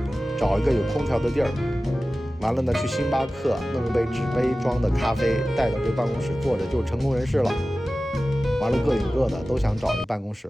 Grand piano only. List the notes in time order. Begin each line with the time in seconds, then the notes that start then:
0.69 D#3 G#3 C#4 F#4 A#4
1.84 F#3 C4 F4 A#4 C#5
2.71 D3 G3 C4 F4 A4
2.87 D#3 G#3 C#4 F#4 A#4
4.30 D#3 G#3 C#4 F#4 A#4
4.88 C#3 F#3 C4 F4 G#4
5.28 C3 F#3 F4 A#4 C#5
6.15 D#3 G#3 C#4 F#4 A#4
6.59 D#3 G#3 C#4 F#4 A#4
7.45 C#3 F#3 B3 E4 A#4
8.72 E3 A#3 D#4 G#4 C#5
9.01 C#3 F#3 B3 E4 A#4
9.29 C#3 F#3 B3 E4 A#4